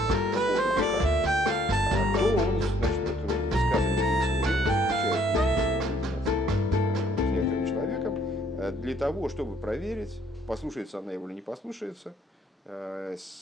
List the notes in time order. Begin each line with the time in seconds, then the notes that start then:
Already playing: A4
0.09 G1 G3 A#3 F4 A4, kick, cross-stick, snare
0.14 A#4
0.32 B4, snare
0.54 snare
0.59 C5
0.77 A#3 F4 A4, kick, cross-stick, snare
0.81 D5
1.00 D2 D3, kick, snare
1.04 E5
1.23 D2 G5, snare
1.45 A#3 F4 A4, cross-stick, snare
1.50 F5
1.69 G1 A5, kick, snare
1.91 G1 G3, kick, snare
1.95 A#5
2.13 A#3 F4 A4 D5, cross-stick, snare
2.36 A#3 F4 A4, snare
2.60 kick, snare
2.82 D2 D3 A#3 F4 A4, kick, cross-stick, snare
3.05 D2, snare
3.28 A#3 F4 A4, snare
3.51 B1 A#5, kick, snare
3.73 C2 C3 A#3 E4 A4, kick, cross-stick, snare
3.78 A5
3.96 A#3 E4 A4, snare
4.01 A#5
4.20 A5, snare
4.43 F#5, kick, cross-stick, snare
4.65 G2 A#3 E4 A4, kick, snare
4.70 G5
4.88 G2 F5, snare
5.11 E5, cross-stick, snare
5.34 C2 A#3 E4 A4 E5, kick, snare
5.56 C2 C3 A#3 E4 A4, kick, snare
5.80 cross-stick, snare
6.03 snare
6.25 A#3 E4 A4, kick, snare
6.48 G2, kick, cross-stick, snare
6.71 G2 A#3 E4 A4, snare
6.94 snare
7.17 C2 C4 E4 A4, kick, snare
7.36 F3
7.40 F1 C4
7.47 E4
7.51 A4